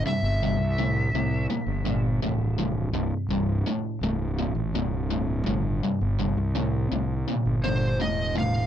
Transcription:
<<
  \new Staff \with { instrumentName = "Electric slide guitar" } { \time 4/4 \key c \major \tempo 4 = 83 e''2 r2 | r1 | r2 r8 c''8 ees''8 f''8 | }
  \new Staff \with { instrumentName = "Distorted electric guitar" } { \clef bass \time 4/4 \key c \major <c, g,>8 <c, g,>8 <c, a,>8 <c, a,>8 <c, bes,>8 <c, bes,>8 <c, a,>8 <c, a,>8 | <c, g,>8 <c, g,>8 <c, a,>8 <c, a,>8 <c, bes,>8 <c, bes,>8 <c, a,>8 <c, a,>8 | <c, g,>8 <c, g,>8 <c, a,>8 <c, a,>8 <c, bes,>8 <c, bes,>8 <c, a,>8 <c, a,>8 | }
  \new Staff \with { instrumentName = "Fingered electric bass" } { \clef bass \time 4/4 \key c \major r16 g,,8 c,8. c,8 r16 g,,8. c,,4 | c,,16 r16 c,,8 r8 c,,8. a,,16 c,,4 g,,8 | r16 g,,8 c,8. c,8 r16 g,,8. e,,4 | }
>>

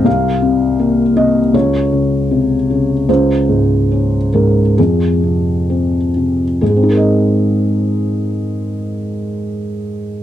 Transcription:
<<
  \new Staff \with { instrumentName = "Felt piano" } { \time 4/4 \key aes \major \tempo 4 = 67 f''4. ees''8 des''2 | c''4. bes'8 aes'4. r8 | <aes, aes c' ees' aes' bes' ees''>1 | }
  \new Staff \with { instrumentName = "Felt piano" } { \clef bass \time 4/4 \key aes \major c,8 c8 bes8 c8 des,8 des8 c8 des8 | des,8 aes,8 des'8 aes,8 f,8 c8 c'8 c8 | r1 | }
>>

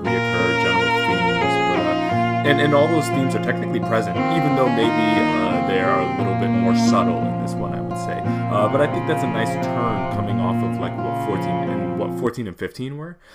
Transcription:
<<
  \new Staff \with { instrumentName = "Steel-string acoustic guitar" } { \time 3/4 \key bes \minor \tempo 4 = 88 << { f'8 des'8 f'4 des'8 f'8 | des'8 des'8 des'4 des'8 f'8 | f'8 f'8 f'2 | f'8 des'8 f'4 des'8 f'8 |
<f c' f'>8 f'8 f'4 c'8 f'8 | f'8 des'8 f'4 c'8 des'8 | } \\ { bes,4. f4. | bes,4. f4. | ees4. bes8 des8 c8 | bes,4. f4. |
bes,4. f4. | bes,4. f4. | } >> }
  \new Staff \with { instrumentName = "Cello" } { \time 3/4 \key bes \minor bes'2 aes'8 ees'8 | f'8 f'2 r8 | c'8. des'16 ees'4 c'4 | bes2 r4 |
bes,8 c8 des4 c8. aes,16 | bes,8. c16 des4. r8 | }
>>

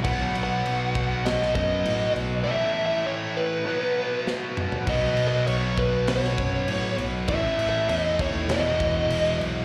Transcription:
<<
  \new Staff \with { instrumentName = "Lead electric guitar" } { \time 4/4 \key b \mixolydian \tempo 4 = 99 \tuplet 3/2 { fis''4 fis''8~ } fis''4 dis''8 dis''4 r8 | \tuplet 3/2 { e''4 e''8 } cis''8 b'4. r4 | \tuplet 3/2 { dis''4 dis''8 } cis''8 b'8 cis''4. r8 | \tuplet 3/2 { e''4 e''8 } dis''8 cis''8 dis''4. r8 | }
  \new Staff \with { instrumentName = "Distorted electric guitar" } { \clef bass \time 4/4 \key b \mixolydian <b, fis b>1 | <a, e a>2 <b, fis b>2 | <b, fis b>1 | <a, e a>2 <e, b, e>2 | }
  \new Staff \with { instrumentName = "Picked electric bass" } { \clef bass \time 4/4 \key b \mixolydian b,,8 b,,8 b,,8 b,,8 b,,8 fis,8 a,8 b,,8 | r1 | b,,8 b,,8 b,,8 b,,8 b,,8 fis,8 a,8 b,,8 | a,,8 a,,8 e,8 dis,8 e,,8 e,,8 e,,8 b,,8 | }
  \new DrumStaff \with { instrumentName = "Drums" } \drummode { \time 4/4 <cymc bd>8 cymc8 cymc8 <cymc bd>8 <cymc sn>16 sn16 <cymc bd>8 cymc8 cymc8 | r4 r4 r4 sn8 toml16 tomfh16 | <cymc bd>8 cymc8 cymc8 <cymc bd>8 <cymc sn>16 sn16 <cymc bd>8 cymc8 cymc8 | <cymc bd>8 cymc8 cymc8 <cymc bd>8 <cymc sn>8 <cymc bd>8 cymc8 cymc8 | }
>>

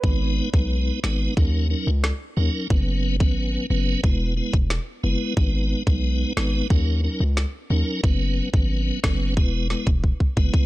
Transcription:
<<
  \new Staff \with { instrumentName = "Tonewheel organ" } { \time 4/4 \key gis \minor \tempo 4 = 90 <gis b dis' b'>8. <gis b dis' b'>8. <gis b dis' b'>8 <fis cis' dis' ais'>8 <fis cis' dis' ais'>16 r8. <fis cis' dis' ais'>8 | <fis b cis' b'>8. <fis b cis' b'>8. <fis b cis' b'>8 <gis b e' b'>8 <gis b e' b'>16 r8. <gis b e' b'>8 | <gis b dis' b'>8. <gis b dis' b'>8. <gis b dis' b'>8 <fis cis' dis' ais'>8 <fis cis' dis' ais'>16 r8. <fis cis' dis' ais'>8 | <fis b cis' b'>8. <fis b cis' b'>8. <fis b cis' b'>8 <gis b e' b'>8 <gis b e' b'>16 r8. <gis b e' b'>8 | }
  \new Staff \with { instrumentName = "808-style bass" } { \clef bass \time 4/4 \key gis \minor gis,,8. b,,8. gis,,8 dis,8. cis,8 r16 dis,16 r16 | fis,,8. gis,,8. fis,,8 e,,8. e,,8 r16 fis,,16 r16 | gis,,8. b,,8. gis,,8 dis,8. cis,8 r16 dis,16 r16 | fis,,8. gis,,8. fis,,8 e,,8. e,,8 r16 fis,,16 r16 | }
  \new DrumStaff \with { instrumentName = "Drums" } \drummode { \time 4/4 bd8. bd16 r8 sn8 bd4 sn4 | bd8. bd16 r4 bd8. bd16 sn4 | bd8. bd16 r8 sn8 bd4 sn4 | bd8. bd16 r8 <bd sn>8 bd8 sn16 bd16 bd16 bd16 bd16 bd16 | }
>>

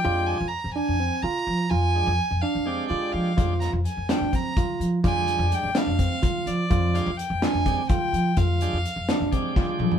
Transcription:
<<
  \new Staff \with { instrumentName = "Violin" } { \time 7/8 \key f \dorian \tempo 4 = 126 g''8 aes''8 bes''8 aes''4 bes''4 | aes''4. f''4 d''8 f''8~ | f''8 bes''8 aes''8 g''8 bes''4 r8 | aes''4 g''8 f''4. d''8~ |
d''8 f''8 g''8 aes''4 g''4 | f''2~ f''8 r4 | }
  \new Staff \with { instrumentName = "Tine electric piano" } { \time 7/8 \key f \dorian f'4 r8 d'8 c'8 f'4 | f'4 r8 d'8 c'8 f'4 | f'4 r8 d'8 c'8 f'4 | f'4 r8 d'8 c'8 f'4 |
f'4 r8 d'8 c'8 f'4 | f'4 r8 d'8 c'8 f'4 | }
  \new Staff \with { instrumentName = "Tonewheel organ" } { \time 7/8 \key f \dorian <aes d' g'>8 r2. | r8 <aes d' aes'>8 r4 <aes d' g'>4. | <aes d' g'>8 r2. | <g aes d'>4. r2 |
r8 <aes d' g'>8 r4 <aes d' g'>8 r4 | r8 <aes d' g'>8 r4 <aes d' g'>4. | }
  \new Staff \with { instrumentName = "Upright bass" } { \clef bass \time 7/8 \key f \dorian f,8. f,16 r16 f,16 r16 f,8 r16 d16 r16 f8 | f,8. f,16 r16 f,16 r16 f,8 r16 d16 r16 f8 | f,8. f,16 r16 f,16 r16 f,8 r16 d16 r16 f8 | f,8. f,16 r16 f,16 r16 f,8 r16 d16 r16 f8 |
f,8. f,16 r16 f,16 r16 f,8 r16 d16 r16 f8 | f,8. f,16 r16 f,16 r16 f,8 r16 d16 r16 f8 | }
  \new DrumStaff \with { instrumentName = "Drums" } \drummode { \time 7/8 r4. r4 r4 | r4. r4 r4 | <hh bd>8 <hh sn>8 hh8 <hh sn>8 <hh bd>8 <hh bd>8 hh8 | <hh bd>8 hh8 hh8 <hh sn>8 <hh bd>8 <hh bd>8 hh8 |
<hh bd>8 hh8 hh8 <hh sn>8 <hh bd>8 <hh bd>8 hh8 | <hh bd>8 hh8 hh8 <hh sn>8 <hh bd>8 <bd sn>8 toml16 tomfh16 | }
>>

